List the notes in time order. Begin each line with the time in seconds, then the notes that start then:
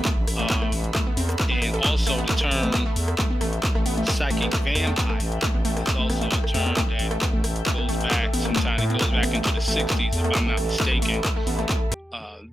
Already playing: A4 E5 B5
0.05 A3, kick, clap, closed hi-hat
0.17 A1
0.27 A1, cross-stick, open hi-hat
0.39 A3, closed hi-hat
0.50 B3, kick, clap, closed hi-hat
0.62 A3, cross-stick
0.72 A1, open hi-hat
0.84 closed hi-hat
0.95 A3, kick, cross-stick, clap, closed hi-hat
1.07 B3
1.17 E2 C4, open hi-hat
1.29 cross-stick, closed hi-hat
1.39 kick, clap, closed hi-hat
1.51 B3
1.62 A1, cross-stick, open hi-hat
1.74 A4, closed hi-hat
1.84 kick, clap, closed hi-hat
1.96 A1
2.07 A1 A3, cross-stick, open hi-hat
2.18 B3
2.29 A3, kick, clap, closed hi-hat
2.41 cross-stick
2.51 A1, open hi-hat
2.63 A3, closed hi-hat
2.74 B3, kick, cross-stick, clap, closed hi-hat
2.86 A3
2.96 E2, open hi-hat
3.08 G5, cross-stick, closed hi-hat
3.19 A3, kick, clap, closed hi-hat
3.30 B3
3.41 A1 A3, cross-stick, open hi-hat
3.53 closed hi-hat
3.63 kick, clap, closed hi-hat
3.75 A1 A3, cross-stick
3.86 A1 B3, open hi-hat
3.98 A3, closed hi-hat
4.08 kick, cross-stick, clap, closed hi-hat
4.30 A1 A3, open hi-hat
4.42 B3, cross-stick, closed hi-hat
4.53 A3, kick, clap, closed hi-hat
4.75 E2, cross-stick, open hi-hat
4.87 A3, closed hi-hat
4.98 B3, kick, clap, closed hi-hat
5.09 A3, cross-stick
5.20 A1, open hi-hat
5.32 closed hi-hat
5.42 A3, kick, cross-stick, clap, closed hi-hat
5.54 A1 B3
5.65 A1 A3, open hi-hat
5.77 cross-stick, closed hi-hat
5.87 kick, clap, closed hi-hat
5.99 A3
6.10 A1 B3, cross-stick, open hi-hat
6.21 A3, closed hi-hat
6.32 kick, clap, closed hi-hat
6.44 cross-stick
6.54 E2 A3, open hi-hat
6.66 B3, closed hi-hat
6.77 A3, kick, cross-stick, clap, closed hi-hat
6.99 A1, open hi-hat
7.11 A3, cross-stick, closed hi-hat
7.22 B3, kick, clap, closed hi-hat
7.33 A1 A3
7.44 A1, cross-stick, open hi-hat
7.56 closed hi-hat
7.66 A3, kick, clap, closed hi-hat
7.78 B3, cross-stick
7.89 A1 A3, open hi-hat
8.01 closed hi-hat
8.11 kick, cross-stick, clap, closed hi-hat, swell
8.23 A3
8.33 A1 B3, open hi-hat
8.45 A3, cross-stick, closed hi-hat
8.56 kick, clap, closed hi-hat
8.78 A2 A3, cross-stick, open hi-hat
8.90 B3, closed hi-hat
9.01 kick, clap, closed hi-hat
9.13 A1 A3
9.23 A1 B3, cross-stick, open hi-hat
9.35 A3, closed hi-hat
9.45 kick, clap, closed hi-hat
9.57 cross-stick
9.68 A1 A3, open hi-hat
9.80 B3, closed hi-hat
9.90 A3, kick, cross-stick, clap, closed hi-hat
10.13 E2, open hi-hat
10.24 A3 B5, cross-stick, closed hi-hat
10.35 B3, kick, clap, closed hi-hat
10.47 A3
10.57 A1, cross-stick, open hi-hat
10.69 closed hi-hat
10.80 A3, kick, clap, closed hi-hat
10.92 A1 B3, cross-stick
11.02 A1 A3, open hi-hat
11.14 closed hi-hat
11.25 kick, cross-stick, clap, closed hi-hat
11.36 A3
11.47 A1 B3, open hi-hat
11.59 A3, cross-stick, closed hi-hat
11.69 kick, clap, closed hi-hat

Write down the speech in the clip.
Um, and also the term psychic vampire is also a term that goes back sometime it goes back into the 60s if i'm not mistaken. Uh,